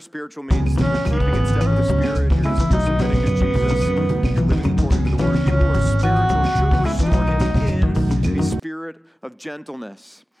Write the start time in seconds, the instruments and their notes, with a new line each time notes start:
0.51 fingered electric bass C#2, clean electric guitar E3 F#3 B3 C#4 G#4, kick, closed hi-hat, shekere
0.66 clean electric guitar B3 C#4 G#4, closed hi-hat, claves
0.78 fingered electric bass B1, clean electric guitar E3 B3 C#4 G#4, tenor saxophone C#4, snare, closed hi-hat, shekere
0.94 muted fingered electric bass stroke, snare, shekere
1.05 fingered electric bass C#2, clean electric guitar F#3, closed hi-hat, high conga, claves, shekere
1.10 tenor saxophone B3
1.20 clean electric guitar B3 G#4, kick, closed hi-hat
1.33 fingered electric bass G#1, clean electric guitar E3 F#3 B3 C#4 G#4, closed hi-hat, high conga, shekere
1.48 closed hi-hat, shekere
1.61 clean electric guitar E3, closed hi-hat, claves, shekere
1.66 tenor saxophone C#4
1.76 clean electric guitar B3 C#4 G#4, closed hi-hat
1.89 fingered electric bass C#2, clean electric guitar E3 F#3 B3 C#4 G#4, closed hi-hat, high conga
2.01 snare, closed hi-hat, claves, shekere
2.15 fingered electric bass C#2, closed hi-hat, shekere
2.30 clean electric guitar E3 B3 C#4 G#4, kick, snare, closed hi-hat, high conga
2.43 clean electric guitar E3 G#3 B3 C#4 G#4, tenor saxophone E4, open hi-hat, claves, shekere
2.58 clean electric guitar E3, kick, high conga, shekere
2.71 fingered electric bass B1, clean electric guitar F#3 A3 D#4 F#4, tenor saxophone D#4, kick, closed hi-hat, shekere
2.86 clean electric guitar D#3 A3 D#4 F#4, closed hi-hat, claves
2.99 clean electric guitar F#3 A3 D#4 F#4, tenor saxophone B3, snare, closed hi-hat, shekere
3.13 fingered electric bass B1, kick, snare, closed hi-hat, high conga, shekere
3.26 fingered electric bass F#2, closed hi-hat, high conga, claves, shekere
3.41 clean electric guitar F#3 A3 D#4 F#4, kick, closed hi-hat
3.54 fingered electric bass B1, clean electric guitar F#3 A3 D#4 F#4, muted clean electric guitar stroke, open hi-hat, high conga, shekere
3.68 clean electric guitar C#3, closed hi-hat, shekere
3.81 fingered electric bass F#2, closed hi-hat, claves, shekere
3.96 clean electric guitar D#3 A3 D#4 F#4, closed hi-hat
4.09 clean electric guitar F#3 A3 D#4 F#4, closed hi-hat, high conga
4.23 fingered electric bass B1, kick, snare, closed hi-hat, claves, shekere
4.36 clean electric guitar E3, closed hi-hat, shekere
4.51 clean electric guitar D#3 A3 D#4 F#4, kick, snare, closed hi-hat, high conga
4.63 fingered electric bass F#2, clean electric guitar C#3 F#3 A3 D#4 F#4, closed hi-hat, claves, shekere
4.78 clean electric guitar D#3, muted fingered electric bass stroke, kick, closed hi-hat, shekere
4.90 fingered electric bass C#2, clean electric guitar E3 F#3 B3 C#4 G#4, kick, closed hi-hat, shekere
5.05 clean electric guitar B3 C#4 G#4, snare, closed hi-hat, claves
5.18 fingered electric bass B1, clean electric guitar E3 B3 C#4 G#4, tenor saxophone C#4, snare, closed hi-hat, shekere
5.33 muted fingered electric bass stroke, snare, high conga, shekere
5.46 fingered electric bass C#2, clean electric guitar F#3, tenor saxophone C#4, closed hi-hat, high conga, claves, shekere
5.61 clean electric guitar B3 C#4 G#4, kick, closed hi-hat
5.74 fingered electric bass G#1, clean electric guitar E3 F#3 B3 C#4 G#4, closed hi-hat, high conga, shekere
5.87 closed hi-hat, shekere
5.99 clean electric guitar E3, closed hi-hat, shekere
6.03 tenor saxophone F#4, claves
6.16 clean electric guitar B3 C#4 G#4, closed hi-hat
6.29 fingered electric bass C#2, clean electric guitar E3 F#3 B3 C#4 G#4, closed hi-hat, high conga
6.44 snare, closed hi-hat, claves, shekere
6.55 fingered electric bass C#2, closed hi-hat, shekere
6.71 clean electric guitar E3 B3 C#4 G#4, kick, snare, closed hi-hat, high conga
6.84 clean electric guitar E3 G#3 B3 C#4 G#4, tenor saxophone E4, open hi-hat, claves, shekere
6.99 clean electric guitar E3, tenor saxophone D#4, kick, shekere
7.12 fingered electric bass B1, clean electric guitar F#3 A3 D#4 F#4, kick, closed hi-hat, shekere
7.27 clean electric guitar D#3 A3 F#4, closed hi-hat, claves
7.39 clean electric guitar F#3 A3 D#4 F#4, snare, closed hi-hat, shekere
7.54 fingered electric bass B1, kick, snare, closed hi-hat, high conga, shekere
7.67 fingered electric bass F#2, closed hi-hat, high conga, claves, shekere
7.82 clean electric guitar D#3 A3 D#4 F#4, kick, closed hi-hat
7.95 fingered electric bass B1, clean electric guitar D#3 F#3 A3 D#4 F#4, open hi-hat, high conga, shekere
8.10 clean electric guitar C#3, closed hi-hat, shekere
8.23 fingered electric bass F#2, closed hi-hat, high conga, claves, shekere
8.38 clean electric guitar D#3 A3 D#4 F#4, closed hi-hat
8.51 clean electric guitar A3 D#4 F#4, closed hi-hat, high conga